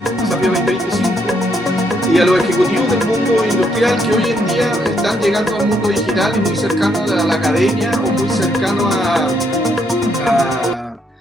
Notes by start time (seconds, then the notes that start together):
Already playing: A#3 C#4 F#4 A#4 F#5
0.06 A#3 D#5, cross-stick, shaker
0.18 A#3, mid tom, shaker
0.31 C#5, shaker
0.43 A#4, mid tom, shaker
0.55 A#3 F4, shaker
0.67 C#4, cross-stick, shaker
0.80 F4, shaker
0.92 F#3 G#3, shaker
1.04 F4, shaker
1.17 A#3, shaker
1.29 F#3 C#5, cross-stick, shaker
1.41 A#4, shaker
1.53 F4, shaker
1.66 F#3 C#4, shaker
1.78 A#3, shaker
1.91 G#3, cross-stick, shaker
2.02 D#3 A#3 C#4 D#4 C#5, shaker
2.15 A#3, mid tom, shaker
2.27 C#5, shaker
2.40 A#4, cross-stick, mid tom, shaker
2.52 F4, shaker
2.64 C#4, shaker
2.76 C#4 F4, shaker
2.89 G#3, shaker
3.01 F4, cross-stick, shaker
3.13 A#3 C#4, shaker
3.26 C#5, shaker
3.38 A#4, shaker
3.50 A#3 F4, shaker
3.63 C#4, cross-stick, shaker
3.75 A#3, shaker
3.87 G#3, shaker
3.99 A#3, shaker
4.12 A#3, mid tom, shaker
4.24 C#5, cross-stick, shaker
4.36 A#4, mid tom, shaker
4.49 A#3 F4, shaker
4.61 C#4, shaker
4.73 F4, shaker
4.86 G#3, cross-stick, shaker
4.98 F4, shaker
5.10 A#3, shaker
5.22 G#3 C#5, shaker
5.35 A#4, shaker
5.47 F4, cross-stick, shaker
5.60 G#3 C#4, shaker
5.72 A#3, shaker
5.84 G#3, shaker
5.96 G#2 G#3 A#3 C4 D#4 C5, shaker
6.07 A#3 C4 F4, cross-stick, mid tom, shaker
6.21 C5, shaker
6.33 A#4, mid tom, shaker
6.45 F4, shaker
6.58 C4, shaker
6.70 D#4 F4, cross-stick, shaker
6.82 G#3, shaker
6.95 F4, shaker
7.07 A#3 D#4, shaker
7.19 C5, shaker
7.31 A#4, cross-stick, shaker
7.44 C4 F4, shaker
7.56 C4, shaker
7.68 A#3, shaker
7.81 G#3, shaker
7.93 A#3 C4 F5, cross-stick, shaker
8.05 A#3, mid tom, shaker
8.17 C5, shaker
8.30 A#4, mid tom, shaker
8.42 C4 F4, shaker
8.54 C4, cross-stick, shaker
8.67 F4, shaker
8.79 G#3 A#3, shaker
8.91 F4, shaker
9.04 A#3, shaker
9.16 C4, cross-stick, shaker
9.28 C4, shaker
9.40 C4, shaker
9.53 D#4 F4, shaker
9.65 A#3, shaker
9.77 A#3, cross-stick, shaker
9.90 A#3 C4 F4, shaker
10.02 A#3, mid tom, shaker
10.14 C5, shaker
10.27 A#4, cross-stick, mid tom, shaker
10.39 F4, shaker
10.51 C4, shaker
10.63 F4 A#4, shaker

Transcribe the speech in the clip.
Desafío 2025, y a los ejecutivos del mundo industrial que hoy en día están llegando al mundo digital y muy cercano a la academia o muy cercano a, a,